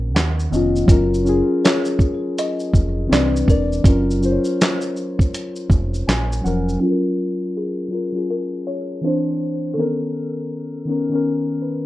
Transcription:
Already playing: A#1 D#3 B3 C#4 A#4
0.15 D#2 F#5, snare, clap, closed hi-hat, shaker
0.40 shaker
0.50 F1 D#3 B3 C#4 D#5, shaker
0.56 F4
0.76 shaker
0.86 F#1 F#3 C#4 F4, kick, closed hi-hat, shaker
0.91 A#4
1.14 shaker
1.23 F#3 C#4 F4, shaker
1.29 G#4
1.65 C#5, snare, clap, closed hi-hat, shaker
1.85 shaker
1.99 kick, shaker
2.38 D#5, closed hi-hat, shaker
2.60 shaker
2.74 F1, kick, shaker
3.07 E3 C4
3.11 C2 D4 B4 D5, snare, clap, closed hi-hat, shaker
3.36 shaker
3.45 E1 E3 C4 D4, kick
3.50 A#4 D5, shaker
3.73 shaker
3.83 F#1 F#3 C#4 F4, kick, closed hi-hat, shaker
3.89 A#4
4.11 shaker
4.19 F#3 C#4 F4, shaker
4.25 C5
4.32 C#5
4.45 shaker
4.61 snare, clap, closed hi-hat, shaker
4.81 shaker
4.97 shaker
5.19 kick, shaker
5.34 closed hi-hat, shaker
5.56 shaker
5.70 F1, kick, shaker
5.94 shaker
6.07 A#1 G#5, snare, clap, closed hi-hat, shaker
6.32 shaker
6.41 F1 F#3 C#4 F#5
6.45 F3 A#4, shaker
6.69 shaker
6.78 F#3 C#4 F4
6.84 A4
6.91 A#4
7.57 G#4
7.88 F#3 C#4 F4
7.94 A#4
8.12 F#3 C#4 F4
8.18 G#4
8.30 A#4
8.67 C#5
9.01 E3 C4 D4 C5
9.07 C5
9.74 D#3 B3 A4
9.78 C#4 A#4
10.85 D#3 B3 C#4
10.91 A#4
11.09 D#3 B3 C#4
11.15 A#4
11.62 B4

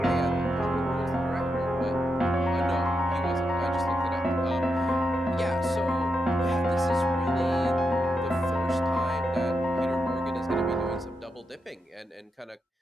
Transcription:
0.03 F1 F2 F5
0.32 C5
0.45 C4
0.60 G#4
0.74 C4
0.86 C3
1.14 C3 F5
1.40 C5
1.54 C4
1.67 G#4
1.81 C4
1.94 C3
2.20 F2 F5
2.34 C#5
2.46 A#5
2.60 C#4 F5
2.72 A#5
2.85 C#4 C6
2.99 A#5
3.12 C#5
3.24 F3 F5
3.36 C#5
3.49 A#5
3.62 C#4 F5
3.74 A#5
3.87 C#4 C6
4.00 A#5
4.12 C#5
4.25 F2 E5
4.38 C5
4.51 A#5
4.63 C4 E5
4.77 A#5
4.88 C4 C6
5.01 A#5
5.13 C5
5.27 F2 E5
5.38 C5
5.51 A#5
5.64 C4 E5
5.76 A#5
5.88 C4 C6
6.01 A#5
6.14 C5
6.26 F2 F5
6.39 C5
6.51 G#5
6.64 C4 F5
6.77 G#5
6.90 C4 A#5
7.02 G#5
7.14 C5
7.27 C3 F5
7.40 C5
7.52 G#5
7.65 C4 F5
7.78 G#5
7.92 C4 A#5
8.04 G#5
8.17 C5
8.30 F2 E5
8.43 C5
8.55 A#5
8.69 C4 E5
8.83 A#5
8.96 C4 C6
9.09 A#5
9.24 C5
9.36 F2 E5
9.50 C5
9.64 A#5
9.78 C4 E5
9.93 A#5
10.07 C4 C6
10.21 A#5
10.36 C5
10.49 F1 C2 F3 G#3 C4 F4

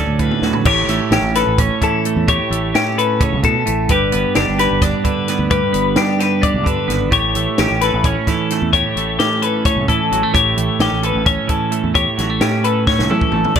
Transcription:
Already playing: D2 D3 F#3 C#4 A4 D5
0.07 D2
0.19 A2 B4, kick, closed hi-hat
0.31 high tom
0.42 D2 F#3, snare
0.53 floor tom
0.65 A1 A2 G4 C#5, kick, crash
0.88 A1 A3, snare, closed hi-hat
1.11 A1 C#4 G4, snare, closed hi-hat
1.22 A1
1.35 A4 B4, snare, closed hi-hat
1.47 A1
1.58 C#4 C#5, kick, closed hi-hat
1.82 E3 A4, kick, closed hi-hat
2.05 A3, closed hi-hat
2.16 E2
2.28 A2 G4 C#5, kick, closed hi-hat
2.50 A1 A3, closed hi-hat
2.74 A2 C#4 G4, snare, closed hi-hat
2.98 A4 B4, closed hi-hat
3.20 C#3 C#5, kick, closed hi-hat
3.33 C#2
3.43 A2 B2 A4, kick, closed hi-hat
3.66 A1 A2, closed hi-hat
3.89 G1 G2 G4 B4, kick, closed hi-hat
4.12 G1 B3, closed hi-hat
4.35 G1 D4 G4, snare, closed hi-hat
4.49 G1
4.59 G4 B4, snare, closed hi-hat
4.71 G1
4.82 D4 D5, kick, snare, closed hi-hat
5.04 D3 B4, kick, closed hi-hat
5.28 B3, snare, closed hi-hat
5.39 D2
5.50 G2 G4 B4, kick, closed hi-hat
5.73 G1 B3, closed hi-hat
5.96 G2 D4 G4, snare, closed hi-hat
6.20 G4 B4, snare, closed hi-hat
6.42 D4 D5, kick, closed hi-hat
6.54 C#2
6.64 G2 D3 B4, kick, closed hi-hat
6.88 G#1 B3, snare, closed hi-hat
7.11 A1 A2 G4 C#5, kick, closed hi-hat
7.35 A1 A3, closed hi-hat
7.58 A1 C#4 G4, snare, closed hi-hat
7.71 A1
7.81 A4 B4, snare, closed hi-hat
7.94 A1
8.04 C#4 C#5, kick, closed hi-hat
8.27 E3 A4, kick, snare, closed hi-hat
8.50 A3, snare, closed hi-hat
8.62 E2
8.73 A2 G4 C#5, kick, closed hi-hat
8.96 A1 A3, closed hi-hat
9.19 A2 C#4 G4, snare, closed hi-hat
9.42 A4 B4, closed hi-hat
9.65 C#4 C#5, kick, closed hi-hat
9.76 C#2
9.88 A2 E3 A4, kick, closed hi-hat
10.12 A1 F#3, closed hi-hat
10.23 A3
10.34 A1 A2 G4 C#5, kick, closed hi-hat
10.57 A1 A3, closed hi-hat
10.79 A1 C#4 G4, snare, closed hi-hat
10.92 A1
11.03 A4 B4, closed hi-hat
11.15 A1
11.26 C#4 C#5, kick, closed hi-hat
11.47 E3 A4, kick, closed hi-hat
11.72 A3, closed hi-hat
11.84 E2
11.94 A2 G4 C#5, kick, closed hi-hat
12.17 A1 F#3, snare, closed hi-hat
12.30 A3
12.41 A2 C#4 G4, snare, closed hi-hat
12.64 A4 B4, closed hi-hat
12.87 C#4 C#5, kick, snare
12.99 C#2, snare
13.10 A2 E3 A4, mid tom
13.21 kick
13.32 A1 A3, floor tom
13.45 floor tom
13.55 G1 G2, kick, crash

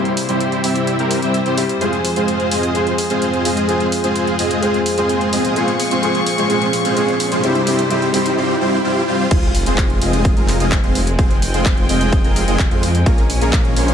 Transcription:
Already playing: C3 G3 C4 E4 G4 C5
0.05 closed hi-hat
0.17 open hi-hat
0.29 G3 C4 E4 G4 C5, closed hi-hat
0.40 closed hi-hat
0.52 closed hi-hat
0.64 G3 C4 E4 G4 E5, open hi-hat
0.75 closed hi-hat
0.87 closed hi-hat
0.99 G3 C4 E4 G4 A#4, closed hi-hat
1.11 open hi-hat
1.22 G3 C4 E4 G4 E5, closed hi-hat
1.34 closed hi-hat
1.46 G3 C4 E4 G4 C5, closed hi-hat
1.57 G3 C4 E4 G4, open hi-hat
1.69 closed hi-hat
1.80 F2 F3 G#3 C4 F4 G#4 C5, closed hi-hat, riser
1.93 closed hi-hat
2.05 open hi-hat
2.16 G#3 C4 F4 G#4 C5, closed hi-hat
2.28 closed hi-hat
2.40 closed hi-hat
2.51 G#3 C4 F4 G#4 D#5, open hi-hat
2.63 closed hi-hat
2.74 G#3 C4 F4 G#4 C5, closed hi-hat
2.87 closed hi-hat
2.98 open hi-hat
3.10 G#3 C4 F4 G#4 C5, closed hi-hat
3.22 closed hi-hat
3.34 closed hi-hat
3.45 G#3 C4 F4 G#4 D#5, open hi-hat
3.57 closed hi-hat
3.68 G#3 C4 F4 G#4 C5, closed hi-hat
3.80 closed hi-hat
3.92 open hi-hat
4.04 G#3 C4 F4 G#4 C5, closed hi-hat
4.16 closed hi-hat
4.27 closed hi-hat
4.39 G#3 C4 F4 G#4 D#5, open hi-hat
4.51 closed hi-hat
4.61 G#3 C4 F4 G#4 C5, closed hi-hat
4.74 closed hi-hat
4.86 open hi-hat
4.98 G#3 C4 F4 G#4 C5, closed hi-hat
5.09 closed hi-hat
5.21 closed hi-hat
5.33 G#3 C4 F4 G#4 D#5, open hi-hat
5.45 closed hi-hat
5.55 A#2 F3 G#3 C4 F4 G#4 C5 C#6, closed hi-hat
5.68 closed hi-hat
5.80 open hi-hat
5.91 G#3 C4 F4 G#4 C5, closed hi-hat
6.02 G#3 C4 F4 G#4 C5, closed hi-hat
6.15 closed hi-hat
6.26 open hi-hat
6.38 G#3 C4 F4 G#4 C5, closed hi-hat
6.49 G#3 C4 F4 G#4 C5, closed hi-hat
6.62 closed hi-hat
6.73 open hi-hat
6.85 G#3 C4 F4 G#4 C5, closed hi-hat
6.96 G#3 C4 F4 G#4 C5, closed hi-hat
7.08 closed hi-hat
7.20 open hi-hat
7.32 G#3 C4 F4 G#4 C5, closed hi-hat
7.43 C3 G3 C4 E4 G4 C5, closed hi-hat
7.55 closed hi-hat
7.66 G3 C4 E4 G4 C5, open hi-hat
7.79 closed hi-hat
7.89 G3 C4 E4 G4 C5, closed hi-hat
8.02 closed hi-hat
8.13 G3 C4 E4 G4 C5, open hi-hat
8.26 closed hi-hat
8.37 G3 C4 F4 G4 C5
8.61 G3 C4 F4 G4 C5
8.84 G3 C4 F4 G4 C5
9.08 G3 C4 F4 G4 C5
9.31 F1 G#3 C4 F4 G#4 C5, kick, closed hi-hat, crash, sub drop
9.43 closed hi-hat
9.55 open hi-hat
9.66 F1 G#3 C4 F4 G#4 C5, closed hi-hat
9.78 kick, clap, closed hi-hat
9.90 closed hi-hat
10.01 F1 G#3 C4 F4 G#4 D#5, open hi-hat
10.13 closed hi-hat
10.25 kick, closed hi-hat
10.37 F1 G#3 C4 F4 G#4 A#4, closed hi-hat
10.48 clap, open hi-hat
10.60 F1 G#3 C4 F4 G#4 D#5, closed hi-hat
10.72 kick, clap, closed hi-hat
10.83 F1 G#3 C4 F4 G#4 C5, closed hi-hat
10.95 open hi-hat
11.07 closed hi-hat
11.19 F1 G#3 C4 F4 G#4 C5 G5, kick, closed hi-hat
11.31 closed hi-hat
11.42 open hi-hat
11.54 F1 G#3 C4 F4 G#4 C5, closed hi-hat
11.66 kick, clap, closed hi-hat
11.78 closed hi-hat
11.89 F1 G#3 C4 F4 G#4 D#5, open hi-hat
12.01 closed hi-hat
12.12 kick, closed hi-hat
12.24 F1 G#3 C4 F4 G#4 A#4, closed hi-hat
12.36 open hi-hat
12.48 F1 G#3 C4 F4 G#4 D#5, closed hi-hat
12.59 kick, clap, closed hi-hat
12.71 F2 G#3 C4 F4 G#4 C5, closed hi-hat
12.83 open hi-hat
12.95 closed hi-hat
13.06 A#1 A#3 C#4 F4 G#4 A#4, kick, closed hi-hat
13.18 closed hi-hat
13.30 open hi-hat
13.41 A#1 A#3 C#4 F4 G#4 A#4, closed hi-hat
13.53 kick, clap, closed hi-hat
13.65 closed hi-hat
13.77 A#1 A#3 C#4 F4 G#4 C5, open hi-hat
13.88 closed hi-hat

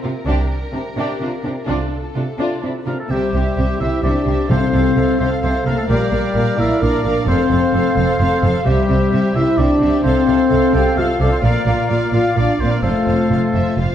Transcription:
Already playing: A#4
0.03 C3 C4 F4
0.26 C2 C3 D4 G4
0.73 C3 D4 G4
0.97 C3 D4 G4
1.21 C3 D4 F4
1.44 C3 D4 G4
1.66 C2 C3 D4 F4 A4
2.15 C3 D4 F4
2.38 C3 D4 F4
2.62 C3 D4 E4
2.86 C3 A#3 D4 F4 A#4
3.00 A3 A4
3.09 C2 C3 G3 G4 C5 E5
3.33 C2 C3 G4 C5 E5
3.56 C2 C3 G4 C5 E5
3.79 C2 C3 E4 G4 C5 E5
4.02 C2 C3 D4 G4 C5 D5 E5
4.26 C2 C3 G4 C5 E5
4.49 C2 C3 C4 A4 C5 F5
4.73 C2 C3 A4 C5 F5
4.96 C2 C3 A4 C5 F5
5.19 C2 C3 C4 A4 C5 F5
5.42 C2 C3 C4 A4 C5 F5
5.65 C2 C3 A#3 A4 A#4 C5 F5
5.78 A3 A4
5.89 A#1 A#2 G3 G4 A#4 D5 F5
6.11 A#1 A#2 A#4 D5 F5
6.34 A#1 A#2 A#4 D5 F5
6.57 A#1 A#2 E4 A#4 D5 E5 F5
6.82 A#1 A#2 D4 A#4 D5 F5
7.04 A#1 A#2 A#4 D5 F5
7.27 F1 F2 C4 A4 C5 F5
7.50 F1 F2 A4 C5 F5
7.73 F1 F2 A4 C5 F5
7.96 F1 F2 C4 A4 C5 F5
8.19 F1 F2 C4 A4 C5 F5
8.43 F1 F2 A4 C5 F5
8.65 C2 C3 G3 G4 C5 E5
8.89 C2 C3 G4 C5 E5
9.12 C2 C3 G4 C5 E5
9.35 C2 C3 E4 G4 C5 E5
9.58 C2 C3 D4 G4 C5 D5 E5
9.81 C2 C3 G4 C5 E5
10.04 C2 C3 C4 A4 C5 F5
10.26 C2 C3 A4 C5 F5
10.49 C2 C3 A4 C5 F5
10.72 C2 C3 G4 A4 C5 F5 G5
10.96 C2 C3 F4 A4 C5 F5
11.18 C2 C3 D4 A4 C5 D5 F5
11.32 C4 C5
11.42 A#1 A#2 A#3 F4 A#4 D5 F5
11.66 A#1 A#2 F4 D5 F5
11.89 A#1 A#2 F4 D5 F5
12.11 A#1 A#2 F4 D5 F5
12.36 A#1 A#2 D4 F4 D5 F5
12.59 A#1 A#2 C4 F4 C5 D5 F5
12.71 A#3 A#4
12.82 F1 F2 A3 F4 A4 C5 F5
13.06 F1 F2 F4 C5 F5
13.29 F1 F2 F4 C5 F5
13.54 F1 F2 F4 C5 E5
13.77 F1 F2 F4 C5 F5

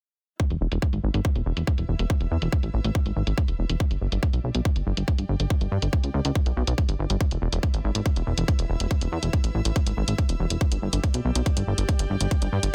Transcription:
0.40 E4, kick, closed hi-hat
0.50 E1, closed hi-hat
0.61 E1
0.72 E1 B4, closed hi-hat
0.82 kick, closed hi-hat
0.93 G#1, closed hi-hat
0.99 E5
1.04 G#1
1.14 G#1, closed hi-hat
1.25 kick, closed hi-hat
1.35 E1, closed hi-hat
1.46 E1
1.57 E1 E6, closed hi-hat
1.67 kick, closed hi-hat
1.78 E1, closed hi-hat
1.89 E1
1.99 E1, closed hi-hat
2.10 kick, closed hi-hat
2.21 E1, closed hi-hat
2.31 E2
2.42 E1, closed hi-hat
2.52 kick, closed hi-hat
2.63 A1, closed hi-hat
2.74 A1
2.84 A1, closed hi-hat
2.95 kick, closed hi-hat
3.06 G#1, closed hi-hat
3.16 G#1
3.27 G#1, closed hi-hat
3.38 kick, closed hi-hat
3.48 E1, closed hi-hat
3.59 E1
3.69 E1, closed hi-hat
3.80 G4, kick, closed hi-hat
3.86 D5
3.91 G1, closed hi-hat
4.01 G1
4.12 G1, closed hi-hat
4.23 kick, closed hi-hat
4.33 B1, closed hi-hat
4.44 B1
4.55 B1, closed hi-hat
4.65 kick, closed hi-hat
4.76 G1, closed hi-hat
4.82 G5
4.87 G1
4.97 G1, closed hi-hat
5.08 kick, closed hi-hat
5.18 G1, closed hi-hat
5.29 G1
5.40 G1, closed hi-hat
5.50 kick, closed hi-hat
5.61 G1, closed hi-hat
5.72 G2
5.82 G1, closed hi-hat
5.93 kick, closed hi-hat
6.04 C#2, closed hi-hat
6.14 C#2
6.25 C#2, closed hi-hat
6.35 kick, closed hi-hat
6.46 B1, closed hi-hat
6.57 B1
6.67 B1, closed hi-hat
6.78 kick, closed hi-hat
6.89 G1, closed hi-hat
6.99 G1
7.10 G1, closed hi-hat
7.21 E4, kick, closed hi-hat
7.31 E1, closed hi-hat
7.42 E1
7.52 E1 B4 E5, closed hi-hat
7.63 kick, closed hi-hat
7.74 G#1, closed hi-hat
7.83 G#1 E6
7.95 G#1, closed hi-hat
8.06 kick, closed hi-hat
8.16 E1, closed hi-hat
8.27 E1
8.38 E1, closed hi-hat
8.48 kick, closed hi-hat
8.59 E1, closed hi-hat
8.69 E1
8.80 E1, closed hi-hat
8.91 kick, closed hi-hat
9.01 E1, closed hi-hat
9.12 E2
9.23 E1, closed hi-hat
9.33 kick, closed hi-hat
9.44 A1, closed hi-hat
9.55 A1
9.65 A1, closed hi-hat
9.76 kick, closed hi-hat
9.86 G#1, closed hi-hat
9.97 G#1
10.08 G#1, closed hi-hat
10.18 kick, closed hi-hat
10.29 E1, closed hi-hat
10.40 E1
10.50 E1, closed hi-hat
10.61 G4, kick, closed hi-hat
10.72 G1, closed hi-hat
10.82 G1
10.93 G1, closed hi-hat
11.02 D5, kick, closed hi-hat
11.08 G5
11.14 B1, closed hi-hat
11.25 B1
11.35 B1, closed hi-hat
11.46 kick, closed hi-hat
11.57 G1, closed hi-hat
11.67 G1
11.78 G1, closed hi-hat
11.89 kick, closed hi-hat
11.99 G1, closed hi-hat
12.10 G1
12.21 G1, closed hi-hat
12.31 kick, closed hi-hat
12.42 G1, closed hi-hat
12.52 G2
12.63 G1, closed hi-hat

